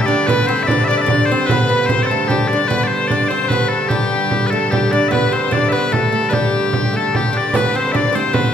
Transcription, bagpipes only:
0.01 E5
0.06 D5
0.27 B4
0.47 C5
0.63 D5 E5
0.84 D5 E5
0.97 D5 E5
1.26 C5
1.46 B4
1.86 C5
2.03 A4 D5
2.28 G4
2.48 D5
2.68 B4
2.84 C5 D5
3.08 D5
3.28 C5
3.48 B4
3.69 A4
3.88 G4
4.47 A4 B4
4.71 G4
4.92 D5
5.08 B4 E5
5.33 C5
5.53 D5
5.69 B4 E5
5.93 A4
6.30 G4 B4
6.96 A4
7.16 G4
7.37 D5
7.56 B4
7.76 C5
7.92 D5 E5
8.15 C5
8.34 B4

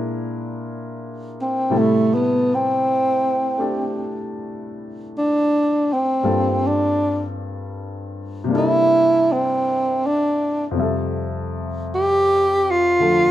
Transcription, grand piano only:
Already playing: A#2 G#3 D4 E4 A#4
1.70 A2 C3 G3 E4 A4
3.57 A3 D4 G4 A4
6.23 G2 G3 A#3 C4 F4 A4
8.44 C3 G3
8.48 A#3 D4
8.53 E4 A4
10.71 F2 C3
10.77 G3 E5
10.82 A4
13.00 D3 F3 A3 A4

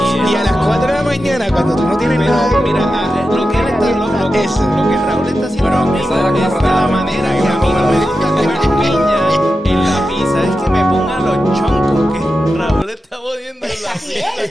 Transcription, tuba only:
Already playing: B1
0.47 D#2
0.98 A#1
1.49 G#1
2.02 D#2
2.53 G#1
3.03 F1
3.55 E1
4.06 F#1
4.58 G#1
5.08 F1
5.59 F#1
6.10 C#2
6.59 F#1
7.13 C#2
7.63 C#2
8.14 G#1
8.64 C#2
9.14 G#1
9.64 F#2
10.16 C#2
10.67 F#2
11.17 C#2
11.68 C#2
12.19 D#2
12.70 G#1

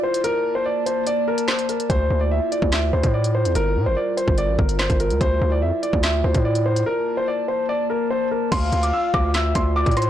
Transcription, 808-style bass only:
1.90 D2
2.10 D2
2.62 D2
2.93 D2
3.04 A2
3.45 E2
3.55 G1
3.76 A#2
3.86 G1
4.28 G1
4.48 A1
4.59 G1
4.90 G1
5.10 D2
5.21 D2
5.41 D2
5.62 F2
5.93 D2
6.24 D2
6.35 A2
8.52 D2
8.72 D2
9.14 D2
9.55 D2
9.86 A2

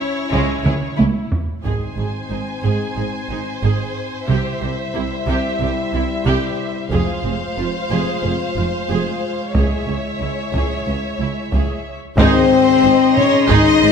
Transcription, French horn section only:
Already playing: C#4
1.64 C4 D#4
4.28 G3 E4
6.91 G#3 F4
9.55 E4
12.19 C4
13.16 C#4
13.50 D#4

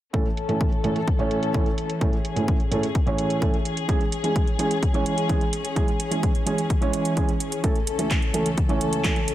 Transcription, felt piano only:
0.13 A2 E3 A3 C#4 A4
0.48 A2 E3 A3 C#4 A4
0.84 A2 E3 A3 C#4 A4
1.19 A2 E3 A3 C#4 C#5
1.54 A2 E3 A3 C#4 A4
2.01 A2 E3 A3 C#4 A4
2.36 A2 E3 A3 C#4 A4
2.71 A2 E3 A3 C#4 A4
3.06 A2 E3 A3 C#4 C#5
3.41 A2 E3 A3 C#4 A4
3.88 E3 G#3 C#4 G#4
4.23 E3 G#3 C#4 G#4
4.59 E3 G#3 C#4 G#4
4.94 E3 G#3 C#4 C#5
5.29 E3 G#3 C#4 G#4
5.76 E3 G#3 C#4 G#4
6.11 E3 G#3 C#4 G#4
6.46 E3 G#3 C#4 G#4
6.81 E3 G#3 C#4 C#5
7.16 E3 G#3 C#4 G#4
7.63 E3 A3 C#4 A4
7.98 E3 A3 C#4 A4
8.34 E3 A3 C#4 A4
8.69 E3 A3 C#4 C#5
9.04 E3 A3 C#4 A4

